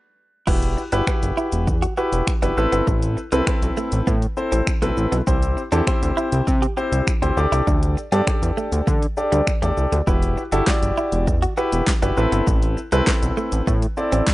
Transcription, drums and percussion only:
0.47 kick, crash, shaker
0.62 closed hi-hat, shaker
0.78 shaker
0.92 closed hi-hat, shaker
1.07 finger snap, kick, shaker
1.23 closed hi-hat, shaker
1.37 shaker
1.52 closed hi-hat, shaker
1.67 kick, shaker
1.82 closed hi-hat, shaker
1.97 shaker
2.13 closed hi-hat, shaker
2.27 finger snap, kick, shaker
2.43 closed hi-hat, shaker
2.57 shaker
2.73 closed hi-hat, shaker
2.87 kick, shaker
3.02 closed hi-hat, shaker
3.17 shaker
3.32 closed hi-hat, shaker
3.47 finger snap, kick, shaker
3.62 closed hi-hat, shaker
3.77 shaker
3.92 closed hi-hat, shaker
4.07 kick, shaker
4.22 closed hi-hat, shaker
4.37 shaker
4.52 closed hi-hat, shaker
4.67 finger snap, kick, shaker
4.82 closed hi-hat, shaker
4.97 shaker
5.12 closed hi-hat, shaker
5.27 kick, shaker
5.42 closed hi-hat, shaker
5.57 shaker
5.72 closed hi-hat, shaker
5.87 finger snap, kick, shaker
6.03 closed hi-hat, shaker
6.17 shaker
6.32 closed hi-hat, shaker
6.47 kick, shaker
6.63 closed hi-hat, shaker
6.77 shaker
6.93 closed hi-hat, shaker
7.07 finger snap, kick, shaker
7.23 closed hi-hat, shaker
7.37 shaker
7.53 closed hi-hat, shaker
7.67 kick, shaker
7.83 closed hi-hat, shaker
7.98 shaker
8.12 closed hi-hat, shaker
8.27 finger snap, kick, shaker
8.43 closed hi-hat, shaker
8.58 shaker
8.72 closed hi-hat, shaker
8.87 kick, shaker
9.02 closed hi-hat, shaker
9.17 shaker
9.32 closed hi-hat, shaker
9.47 finger snap, kick, shaker
9.63 closed hi-hat, shaker
9.77 shaker
9.92 closed hi-hat, shaker
10.07 kick, shaker
10.22 closed hi-hat, shaker
10.38 shaker
10.52 closed hi-hat, shaker
10.67 kick, snare, clap, shaker
10.83 closed hi-hat, shaker
10.97 shaker
11.12 closed hi-hat, shaker
11.27 kick, shaker
11.42 closed hi-hat, shaker
11.57 shaker
11.72 closed hi-hat, shaker
11.87 kick, snare, clap, shaker
12.03 closed hi-hat, shaker
12.17 shaker
12.32 closed hi-hat, shaker
12.47 kick, shaker
12.62 closed hi-hat, shaker
12.77 shaker
12.92 closed hi-hat, shaker
13.07 kick, snare, clap, shaker
13.23 closed hi-hat, shaker
13.37 shaker
13.52 closed hi-hat, shaker
13.67 kick, shaker
13.82 closed hi-hat, shaker
13.97 shaker
14.12 closed hi-hat, shaker
14.27 kick, snare, clap, shaker

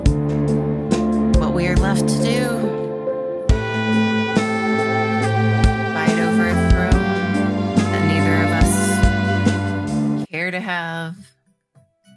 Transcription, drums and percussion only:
0.05 kick, closed hi-hat
0.28 snare
0.48 closed hi-hat
0.91 snare, closed hi-hat
1.12 closed hi-hat
1.33 kick, closed hi-hat
1.76 kick, closed hi-hat
2.20 closed hi-hat
3.49 kick, crash
3.73 snare
3.92 hi-hat pedal, open hi-hat
4.35 snare, hi-hat pedal, open hi-hat
4.79 hi-hat pedal, open hi-hat
5.22 hi-hat pedal, open hi-hat
5.64 kick, hi-hat pedal, open hi-hat
6.06 snare, hi-hat pedal, open hi-hat
6.49 hi-hat pedal, open hi-hat
6.70 kick
6.92 kick, hi-hat pedal, open hi-hat
7.14 snare
7.34 hi-hat pedal, open hi-hat
7.76 snare, hi-hat pedal, open hi-hat
8.19 hi-hat pedal, open hi-hat
8.61 kick, hi-hat pedal, open hi-hat
9.03 kick, hi-hat pedal, open hi-hat
9.24 open hi-hat
9.45 snare, hi-hat pedal, open hi-hat
9.67 hi-hat pedal
9.87 hi-hat pedal, open hi-hat

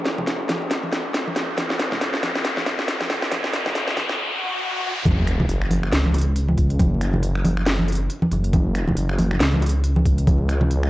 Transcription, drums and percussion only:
0.06 snare, closed hi-hat
0.18 high conga, low conga
0.27 kick, snare, closed hi-hat
0.49 snare, closed hi-hat, high conga
0.62 high bongo
0.71 kick, snare, closed hi-hat
0.83 high conga
0.93 snare, closed hi-hat
1.14 kick, snare, closed hi-hat
1.27 high conga
1.36 snare, closed hi-hat, high bongo
1.58 kick, snare, closed hi-hat, high conga
1.70 snare
1.79 snare, closed hi-hat
1.92 snare, high conga, low conga
2.01 kick, snare, closed hi-hat
2.14 snare
2.23 snare, closed hi-hat, high conga
2.35 snare, high bongo
2.45 kick, snare, closed hi-hat
2.57 snare, high conga
2.66 snare, closed hi-hat, high bongo
2.79 snare
2.88 kick, snare, closed hi-hat
3.01 snare, high conga
3.10 snare, closed hi-hat
3.22 snare
3.32 kick, snare, closed hi-hat, high conga
3.44 snare
3.53 snare, closed hi-hat
3.65 snare, high conga, low conga
3.75 kick, snare, closed hi-hat
3.88 snare
3.96 snare, closed hi-hat, high conga
4.09 snare, high bongo
5.05 kick, closed hi-hat, high conga
5.27 finger snap, closed hi-hat
5.40 high conga, low conga
5.49 closed hi-hat
5.62 finger snap
5.71 open hi-hat, high conga
5.83 finger snap, high bongo
5.92 snare, closed hi-hat
6.06 high conga
6.14 closed hi-hat, high bongo
6.18 closed hi-hat
6.21 closed hi-hat
6.36 closed hi-hat
6.49 high conga
6.58 kick, closed hi-hat
6.70 closed hi-hat
6.79 kick, closed hi-hat, high conga
7.01 finger snap, closed hi-hat
7.13 high conga, low conga
7.23 closed hi-hat
7.35 finger snap
7.45 open hi-hat, high conga
7.57 finger snap, high bongo
7.66 snare, closed hi-hat
7.79 high conga
7.88 closed hi-hat
7.92 closed hi-hat
7.95 closed hi-hat
8.10 closed hi-hat
8.22 high conga
8.32 closed hi-hat, high bongo
8.44 closed hi-hat
8.53 kick, closed hi-hat, high conga
8.75 finger snap, closed hi-hat
8.88 high conga, low conga
8.97 closed hi-hat
9.09 finger snap
9.18 open hi-hat, high conga
9.31 finger snap, high bongo
9.40 snare, closed hi-hat
9.54 high conga
9.62 closed hi-hat, high bongo
9.66 closed hi-hat
9.69 closed hi-hat
9.84 closed hi-hat
9.96 high conga
10.06 kick, closed hi-hat
10.18 closed hi-hat
10.27 kick, closed hi-hat, high conga
10.49 finger snap, closed hi-hat
10.61 high conga, low conga
10.71 closed hi-hat
10.83 finger snap

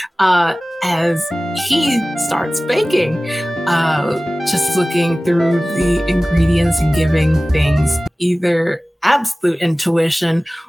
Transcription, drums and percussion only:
5.81 pandeiro, shaker, surdo
5.95 pandeiro, shaker
6.08 pandeiro
6.22 pandeiro, shaker, surdo
6.37 pandeiro, shaker, surdo
6.52 pandeiro, shaker
6.64 pandeiro
6.78 pandeiro, shaker, surdo
6.93 pandeiro, shaker, surdo
7.07 pandeiro, shaker
7.21 pandeiro, shaker
7.34 pandeiro, shaker, surdo
7.49 pandeiro, shaker, surdo
7.64 pandeiro, shaker
7.77 pandeiro
7.91 pandeiro, shaker, surdo

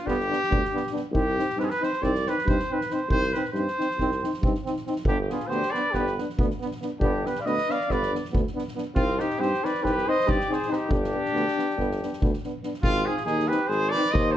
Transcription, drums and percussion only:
0.07 kick, snare
0.20 snare
0.33 snare
0.44 snare
0.52 kick
0.65 snare
0.76 snare
0.86 snare
0.96 snare
1.15 kick
1.39 snare
1.50 snare
1.60 snare
1.70 snare
1.83 snare
1.93 snare
2.03 kick, snare
2.15 snare
2.26 snare
2.38 snare
2.48 kick
2.59 snare
2.81 snare
2.90 snare
3.10 kick
3.22 snare
3.34 snare
3.45 snare
3.54 snare
3.67 snare
3.80 snare
3.90 snare
3.99 kick, snare
4.11 snare
4.23 snare
4.33 snare
4.43 kick
4.54 snare
4.66 snare
4.76 snare
4.86 snare
4.96 snare
5.05 kick
5.29 snare
5.40 snare
5.51 snare
5.62 snare
5.74 snare
5.94 kick, snare
6.06 snare
6.18 snare
6.29 snare
6.39 kick
6.50 snare
6.61 snare
6.71 snare
6.82 snare
7.01 kick
7.25 snare
7.35 snare
7.46 snare
7.58 snare
7.70 snare
7.80 snare
7.90 kick, snare
8.02 snare
8.15 snare
8.25 snare
8.35 kick
8.47 snare
8.58 snare
8.68 snare
8.78 snare
8.96 kick
9.19 snare
9.30 snare
9.42 snare
9.54 snare
9.65 snare
9.74 snare
9.85 kick, snare
9.98 snare
10.20 snare
10.29 kick
10.40 snare
10.52 snare
10.62 snare
10.72 snare
10.91 kick
11.04 snare
11.25 snare
11.36 snare
11.48 snare
11.59 snare
11.70 snare
11.79 kick, snare
11.91 snare
12.02 snare
12.13 snare
12.22 kick
12.33 snare
12.43 snare
12.63 snare
12.74 snare
12.83 kick
13.17 snare
13.27 snare
13.40 snare
13.51 snare
13.71 snare
13.95 snare
14.05 snare
14.15 kick

